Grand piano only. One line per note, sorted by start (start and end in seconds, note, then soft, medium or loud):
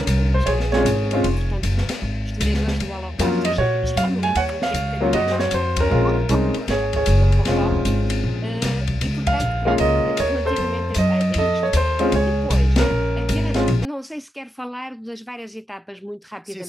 0.00 0.31 C#4 medium
0.00 0.36 A#4 medium
0.34 0.48 C5 medium
0.46 0.73 G#4 medium
0.46 0.52 C#5 medium
0.72 0.85 G#3 medium
0.72 0.85 C4 medium
0.72 0.86 C#4 medium
0.72 0.86 F4 medium
0.72 1.47 G#4 medium
0.72 1.46 C#5 medium
1.12 1.24 G#3 medium
1.12 1.24 C4 medium
1.12 1.24 C#4 medium
1.12 1.25 F4 medium
3.20 3.43 F#3 medium
3.20 3.43 A#3 medium
3.20 3.43 C#4 medium
3.20 3.43 F4 medium
3.45 3.50 D#5 medium
3.58 4.33 F#4 medium
3.58 3.98 C#5 medium
3.97 4.03 F5 medium
4.23 4.37 G#5 medium
4.37 5.10 C#5 medium
4.37 4.42 F#5 loud
4.63 4.98 F5 medium
5.01 5.13 F#3 medium
5.01 5.12 A#3 medium
5.01 5.13 C#4 medium
5.01 5.13 F4 medium
5.14 5.88 F#4 medium
5.14 5.31 D#5 medium
5.32 5.39 C5 medium
5.40 5.53 C#5 medium
5.54 5.80 C5 medium
5.80 5.90 C#4 medium
5.80 6.73 A#4 medium
5.90 6.14 G#3 medium
5.90 6.14 C4 soft
5.90 6.15 C#4 medium
5.90 6.15 F4 medium
6.29 6.53 G#3 medium
6.29 6.53 C4 medium
6.29 6.54 C#4 medium
6.29 6.54 D#4 medium
6.71 6.95 G#4 medium
6.71 6.95 C#5 medium
6.96 7.70 G#4 medium
6.96 7.69 C#5 medium
7.47 8.55 G#3 medium
7.47 8.55 C4 medium
7.47 8.56 C#4 medium
7.47 8.56 F4 medium
9.27 9.64 F5 medium
9.65 10.16 G#3 medium
9.65 10.15 A#3 medium
9.65 10.16 C#4 medium
9.65 10.16 F4 medium
9.65 9.73 F5 medium
9.80 10.53 A#4 medium
9.80 10.20 D#5 medium
10.20 10.43 C#5 medium
10.45 11.18 A4 medium
10.45 10.99 C5 medium
10.98 11.37 D#5 medium
11.38 12.10 A4 medium
11.38 11.63 D#5 medium
11.63 11.74 C#5 medium
11.77 12.15 C5 medium
11.99 12.11 G#3 medium
11.99 12.11 C4 medium
11.99 12.12 C#4 medium
11.99 12.12 F4 medium
12.15 12.87 G#4 medium
12.15 12.50 C#5 medium
12.79 13.52 C#4 medium
12.79 13.52 A#4 medium
13.55 13.66 G#3 medium
13.55 13.67 C4 medium
13.55 13.67 C#4 medium
13.55 13.67 F4 medium